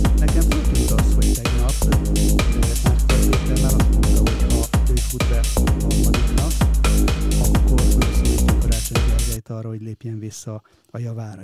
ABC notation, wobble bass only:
X:1
M:4/4
L:1/16
Q:"Swing 16ths" 1/4=128
K:G#m
V:1 name="Wobble bass" clef=bass
G,,,2 G,,,3 B,,,2 G,,,4 z4 G,,, | G,,,4 F,,,2 z4 G,,,2 G,,,3 G,,,- | G,,,2 G,,,3 B,,,2 z8 B,,, | G,,,4 F,,,2 z4 G,,,2 G,,,3 G,,,- |
G,,,2 G,,,3 B,,,2 B,,,2 F,,, z6 |]